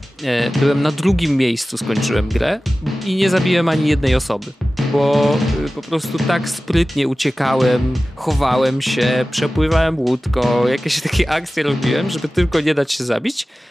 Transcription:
0.03 closed hi-hat
0.19 closed hi-hat
0.39 snare
0.54 snare, closed hi-hat
0.75 snare
0.89 closed hi-hat
1.09 kick
1.25 closed hi-hat
1.60 closed hi-hat
1.81 snare
1.95 snare, closed hi-hat
2.15 kick
2.30 kick, closed hi-hat
2.66 kick, closed hi-hat
2.86 snare
3.01 closed hi-hat
3.22 snare
3.37 snare, closed hi-hat
3.72 snare, closed hi-hat
3.91 kick
4.07 kick, closed hi-hat
4.42 closed hi-hat
4.61 kick
4.77 snare, closed hi-hat
4.98 snare
5.13 snare, closed hi-hat
5.23 snare, closed hi-hat
5.32 snare, closed hi-hat
5.40 snare, closed hi-hat
5.48 kick, closed hi-hat
5.67 closed hi-hat
5.83 closed hi-hat
6.04 snare
6.18 snare, closed hi-hat
6.39 snare
6.54 closed hi-hat
6.73 kick
6.89 closed hi-hat
7.25 closed hi-hat
7.45 snare
7.60 snare, closed hi-hat
7.79 kick
7.95 kick, closed hi-hat
8.30 kick, closed hi-hat
8.51 snare
8.65 closed hi-hat
8.86 snare
9.01 snare, closed hi-hat
9.36 snare, closed hi-hat
9.55 kick
9.71 kick, closed hi-hat
10.07 closed hi-hat
10.26 kick
10.42 snare, closed hi-hat
10.63 snare
10.78 closed hi-hat
10.97 closed hi-hat
11.12 kick, closed hi-hat
11.32 closed hi-hat
11.48 closed hi-hat
11.68 snare
11.82 snare, closed hi-hat
12.03 snare
12.18 closed hi-hat
12.37 kick
12.53 closed hi-hat

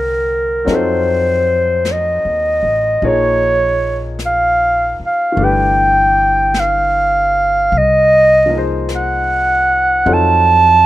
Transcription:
Already playing: C2 D3 G3 C4 F4 A#4
0.65 F2 F#3 C4 D#4, brush sweep, snare
0.69 F4 A4
0.75 C5
1.85 brush sweep, snare, hi-hat pedal
1.92 D#5
2.25 D#2
2.63 A1
3.02 A#1 F3 A#3 D#4 G#4 C#5, brush sweep
3.08 C#5
4.19 brush sweep, snare, hi-hat pedal
4.26 F5
5.00 muted upright bass stroke
5.06 F5
5.32 E3 A3
5.37 G1 D4 G4, brush sweep
5.43 B4 G5
6.54 brush sweep, snare, hi-hat pedal
6.60 F5
7.72 C2, brush sweep
7.78 D#5
8.46 F3 A#3
8.51 D#4 G#4
8.57 C5
8.89 brush sweep, snare, hi-hat pedal
8.96 F#5
10.05 F2 F#3 C4 D#4 F4 A4, brush sweep
10.13 A5

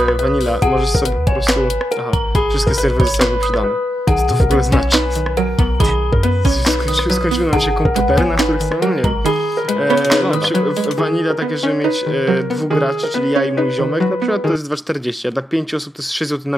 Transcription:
Already playing: B1 B4 D#6
0.08 cross-stick
0.19 B4, closed hi-hat
0.41 open hi-hat
0.62 G#1 G#4 F#5, kick, closed hi-hat
0.94 G#1 A#4, kick
1.05 B4, closed hi-hat
1.16 D#2
1.27 G#1 C#5 G#5, kick, closed hi-hat
1.48 B4, snare, clap, closed hi-hat
1.70 closed hi-hat
1.81 cross-stick
1.91 A#4 F#5, closed hi-hat
2.13 G#1 A#5, kick, closed hi-hat
2.35 G#1 G#4 B5, kick, closed hi-hat
2.67 G#1 A#4, kick
2.78 B4, closed hi-hat
2.89 B1
3.00 G#1 C#5 B5, kick, closed hi-hat
3.07 closed hi-hat
3.14 closed hi-hat
3.21 B4, snare, clap, closed hi-hat
3.43 D#6, closed hi-hat
3.54 cross-stick
3.64 B4
4.07 B1 D#3 G#4 F#5, kick, closed hi-hat
4.29 B2
4.40 B1 A#4, kick
4.51 B3 B4, closed hi-hat
4.72 B1 C#4 C#5 G#5, kick, closed hi-hat
4.93 D#4 B4, snare, clap, closed hi-hat
5.15 D#3, closed hi-hat
5.26 cross-stick
5.37 F#3 A#4 F#5, closed hi-hat
5.59 B1 B3 A#5, kick, closed hi-hat
5.80 B1 D#3 G#4 B5, kick, closed hi-hat
6.12 F#2 A#4, kick
6.23 B3 B4, closed hi-hat
6.45 B1 C#4 C#5 B5, kick, closed hi-hat
6.66 D#4 B4, snare, clap, closed hi-hat
6.88 D#3 D#6, closed hi-hat
6.99 cross-stick
7.10 F#3 B4, closed hi-hat
7.31 B3, open hi-hat
7.53 G#1 D#3 G#4 F#5, kick, closed hi-hat
7.85 G#1 A#4, kick
7.95 G#3 B4, closed hi-hat
8.07 D#2
8.17 G#1 B3 C#5 G#5, kick, closed hi-hat
8.39 D#4 B4, snare, clap, closed hi-hat
8.60 D#3, closed hi-hat
8.72 cross-stick
8.82 F#3 A#4 F#5, closed hi-hat
9.04 G#1 G#3 A#5, kick, closed hi-hat
9.25 D#3 G#4 B5, closed hi-hat
9.57 A#4
9.68 G#3 B4, closed hi-hat
9.90 B3 C#5 B5, closed hi-hat
9.97 closed hi-hat
10.05 closed hi-hat
10.11 D#4 B4, snare, clap, closed hi-hat
10.33 D#3 D#6, closed hi-hat
10.44 cross-stick
10.54 F#3 B4, closed hi-hat
10.77 G#3, closed hi-hat, open hi-hat
10.84 closed hi-hat
10.91 closed hi-hat
10.98 D#3 G#4
11.30 A#4
11.41 B3 B4
11.63 C#4 C#5
11.84 D#4 B4
12.06 D#3
12.28 F#3 A#4
12.50 B3
12.70 D#3 G#4
13.03 A#4
13.14 B3 B4
13.36 C#4 C#5
13.57 D#4 B4
13.78 D#3
14.00 F#3 B4
14.22 B3
14.44 D#3 G#4

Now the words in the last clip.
Y, wanila, możesz sobie po prostu... Aha, wszystkie serwery zostały wyprzedane. Co to w ogóle znaczy? Skończy, skończyły nam się komputery, na których są, no nie wiem. No, e, na przykład wanilia takie, żeby mieć e, dwóch graczy, czyli ja i mój ziomek, na przykład to jest 2,40, a dla pięciu osób to jest 6 zł na